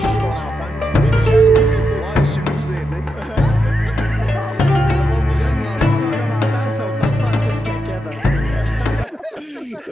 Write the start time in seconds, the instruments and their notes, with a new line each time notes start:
Already playing: cello D2
0.03 upright bass A1, oud G4, darbuka tek, frame drum
0.13 oud G4
0.20 oud G4
0.35 darbuka ka
0.81 oud D5
0.94 upright bass A1, darbuka dum, frame drum
1.12 oud A#4
1.26 oud A4
1.40 darbuka ka
1.55 oud D4, darbuka tek, frame drum
1.86 darbuka ka
2.15 upright bass D2, darbuka dum, frame drum
2.32 darbuka ka
2.47 darbuka tek, frame drum
2.77 darbuka tek
2.92 darbuka ka
3.07 darbuka tek
3.22 darbuka ka
3.37 upright bass A1, cello A2, frame drum, darbuka dum
3.69 darbuka ka
3.98 darbuka tek, frame drum
4.28 oud D4
4.59 upright bass C#2, oud F4, frame drum, darbuka dum
4.68 oud G4
4.75 oud F4
4.90 darbuka tek, frame drum
5.37 darbuka ka
5.81 upright bass A2, oud E4, frame drum, darbuka dum
6.12 oud D4, darbuka ka
6.42 oud C#4, darbuka tek, frame drum
7.02 upright bass A1, oud D4, darbuka dum, frame drum
7.12 oud D4
7.19 oud D4
7.27 oud D4
7.33 oud D4, darbuka tek, frame drum
7.42 oud D4
7.49 oud D4
7.66 oud E4
7.79 darbuka ka
8.24 upright bass A1, cello A2, frame drum, darbuka dum
8.56 darbuka ka
8.86 darbuka tek, frame drum